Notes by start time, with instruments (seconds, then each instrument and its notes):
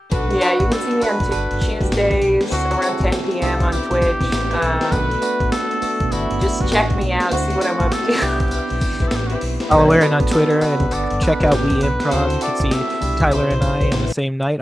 0.11 fingered electric bass B1, tine electric piano D4 F#4 A4 B4, string section D4 A4 B4, cor anglais F#4, kick, closed hi-hat, tambourine
0.31 closed hi-hat
0.41 tine electric piano D4 F#4 A4 B4, closed hi-hat, tambourine
0.60 fingered electric bass A1, kick, closed hi-hat
0.72 cor anglais A4, snare, closed hi-hat, tambourine
0.91 closed hi-hat
1.01 tine electric piano D4 F#4 A4 B4, cor anglais B4, muted fingered electric bass stroke, open hi-hat, tambourine
1.20 fingered electric bass B1, kick, closed hi-hat
1.31 fingered electric bass G1, tine electric piano D4 F#4 A4 B4, closed hi-hat, tambourine
1.51 fingered electric bass G1, closed hi-hat
1.61 kick, closed hi-hat, tambourine
1.80 fingered electric bass F#1, string section F#4 G4 B4, kick, closed hi-hat
1.92 fingered electric bass A1, snare, closed hi-hat, tambourine
2.11 kick, closed hi-hat
2.22 fingered electric bass B1, closed hi-hat
2.41 snare, closed hi-hat
2.51 fingered electric bass D2, tine electric piano C4 E4 F#4 A4, string section D4 F#4 C5, cor anglais F#4, closed hi-hat, tambourine
2.71 closed hi-hat
2.81 tine electric piano C4 E4 F#4 G#4, closed hi-hat, tambourine
2.89 tine electric piano A4
3.00 fingered electric bass A1, kick, closed hi-hat
3.12 snare, closed hi-hat, tambourine
3.31 closed hi-hat
3.41 fingered electric bass C2, tine electric piano B3 D4 E4 G4, cor anglais A4, open hi-hat, tambourine
3.60 kick, closed hi-hat
3.72 string section C4 E4 B4, cor anglais G4, closed hi-hat, tambourine
3.91 fingered electric bass B1, closed hi-hat
4.02 kick, closed hi-hat, tambourine
4.20 fingered electric bass B1, string section C4 E4 B4, kick, closed hi-hat
4.32 fingered electric bass A1, snare, closed hi-hat, tambourine
4.50 string section C4 E4 B4, closed hi-hat
4.62 fingered electric bass B1, cor anglais A4, closed hi-hat
4.80 string section C4 E4 B4, snare, closed hi-hat
4.91 fingered electric bass B1, tine electric piano A3 B3 D4 F#4, string section D4 A4 B4, cor anglais B4, kick, closed hi-hat, tambourine
5.11 closed hi-hat
5.21 tine electric piano A3 B3 D4 F#4, closed hi-hat, tambourine
5.40 fingered electric bass A1, kick, closed hi-hat
5.52 cor anglais A4, snare, closed hi-hat, tambourine
5.71 closed hi-hat
5.82 tine electric piano A3 B3 D4 F#4, muted fingered electric bass stroke, open hi-hat, tambourine
6.00 fingered electric bass B1, kick, closed hi-hat
6.12 fingered electric bass G1, tine electric piano A3 B3 D4 F#4, cor anglais E4, closed hi-hat, tambourine
6.31 fingered electric bass G1, closed hi-hat
6.41 kick, closed hi-hat, tambourine
6.61 fingered electric bass F#1, string section F#4 G4 B4, cor anglais F#4, kick, closed hi-hat
6.72 fingered electric bass A1, snare, closed hi-hat, tambourine
6.90 kick, closed hi-hat
7.01 fingered electric bass B1, closed hi-hat
7.20 snare, closed hi-hat
7.31 fingered electric bass D2, tine electric piano A3 C4 E4 F#4, string section D4 F#4 C5, cor anglais F#4, closed hi-hat, tambourine
7.50 closed hi-hat
7.61 tine electric piano A3 C4 E4 F#4, closed hi-hat, tambourine
7.80 fingered electric bass A1, kick, closed hi-hat
7.92 cor anglais A4, snare, closed hi-hat, tambourine
8.11 closed hi-hat
8.22 fingered electric bass C2, tine electric piano B3 D4 E4 G4, cor anglais G4, open hi-hat, tambourine
8.40 kick, closed hi-hat
8.51 string section C4 E4 B4, closed hi-hat, tambourine
8.70 fingered electric bass B1, closed hi-hat
8.81 kick, closed hi-hat, tambourine
9.00 fingered electric bass B1, string section C4 E4 B4, kick, closed hi-hat
9.08 cor anglais A4, snare, closed hi-hat, tambourine
9.12 fingered electric bass A1
9.16 cor anglais G4
9.27 string section C4 E4 B4, cor anglais F#4, closed hi-hat
9.36 cor anglais G4
9.41 fingered electric bass B1, open hi-hat
9.60 string section C4 E4 B4, snare, closed hi-hat
9.71 fingered electric bass B1, tine electric piano B3 D4 F#4 A4, string section D4 A4 B4, kick, closed hi-hat, tambourine
9.90 closed hi-hat
10.01 tine electric piano B3 D4 F#4 B4, closed hi-hat, tambourine
10.20 fingered electric bass A1, kick, closed hi-hat
10.31 cor anglais A4, snare, closed hi-hat, tambourine
10.50 closed hi-hat
10.61 tine electric piano B3 D4 F#4 A4, cor anglais B4, muted fingered electric bass stroke, open hi-hat, tambourine
10.80 fingered electric bass B1, kick, closed hi-hat
10.91 fingered electric bass G1, tine electric piano B3 D4 A4 F#5, cor anglais D5, closed hi-hat, tambourine
11.10 fingered electric bass G1, closed hi-hat
11.21 cor anglais B4, kick, closed hi-hat, tambourine
11.40 fingered electric bass F#1, string section F#4 G4 B4, kick, closed hi-hat
11.52 fingered electric bass A1, cor anglais G4, snare, closed hi-hat, tambourine
11.70 kick, closed hi-hat
11.81 fingered electric bass B1, cor anglais B4, closed hi-hat
12.00 snare, closed hi-hat
12.11 fingered electric bass D2, tine electric piano C4 E4 F#4 A4, string section D4 F#4 C5, cor anglais C5, closed hi-hat, tambourine
12.30 closed hi-hat
12.41 tine electric piano C4 E4 F#4 A4, cor anglais D5, closed hi-hat, tambourine
12.60 fingered electric bass A1, kick, closed hi-hat
12.71 cor anglais E5, snare, closed hi-hat, tambourine
12.90 closed hi-hat
13.01 fingered electric bass C2, tine electric piano B2 D4 E4 G4, open hi-hat, tambourine
13.20 kick, closed hi-hat
13.31 string section C4 E4 B4, cor anglais C5, closed hi-hat, tambourine
13.51 fingered electric bass B1, closed hi-hat
13.62 kick, closed hi-hat, tambourine
13.80 fingered electric bass B1, string section C4 E4 B4, kick, closed hi-hat
13.92 fingered electric bass A1, string section C4 E4 B4, snare, closed hi-hat, tambourine